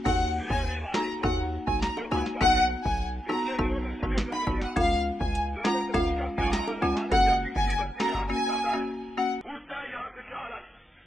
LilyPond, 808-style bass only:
\new Staff \with { instrumentName = "808-style bass" } { \clef bass \time 4/4 \key dis \minor \tempo 4 = 102 dis,8. dis,8. r8 dis,8. b,,8 r16 cis,16 r16 | b,,8. b,,8. r8 b,,8. gis,,8 r16 ais,,16 r16 | cis,8. cis,8. r8 cis,8. b,,8 r16 cis,16 r16 | fis,,8. fis,,8. r2 r8 | }